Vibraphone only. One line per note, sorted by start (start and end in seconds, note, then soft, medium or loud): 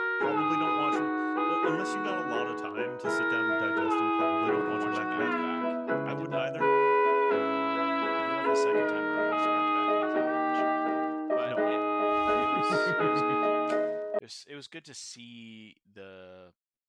0.00 0.19 F#4 medium
0.22 0.92 D#4 medium
0.93 1.37 D#4 medium
1.38 1.64 E4 medium
1.64 2.74 D#4 medium
3.04 3.71 E4 medium
3.75 4.46 E4 medium
4.46 5.17 D#4 medium
5.17 5.75 B3 medium
6.59 7.26 G#4 medium
7.30 8.45 C#4 medium
8.43 8.72 G#4 medium
8.70 9.28 D#4 medium
9.29 9.99 D#4 medium
10.00 10.13 D#4 medium
10.14 11.30 D#4 medium
11.57 12.68 D#4 medium
12.68 12.97 F#4 medium
12.96 13.69 D#4 medium